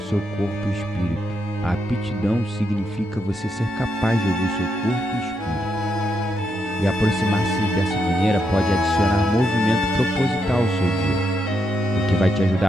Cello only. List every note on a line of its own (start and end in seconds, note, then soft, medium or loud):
0.09 3.06 G#2 soft
3.31 5.36 A2 medium
5.39 6.41 G#2 medium
6.39 8.39 F#2 medium
8.40 9.38 E2 medium
9.40 10.43 F#2 medium
10.42 11.45 G2 medium
11.46 12.56 G#2 medium
12.55 12.66 C#3 medium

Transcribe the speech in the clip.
seu corpo e espírito. A aptidão significa você ser capaz de ouvir o seu corpo e espírito. E aproximar-se dessa maneira pode adicionar movimento proposital ao seu dia, o que vai te ajudar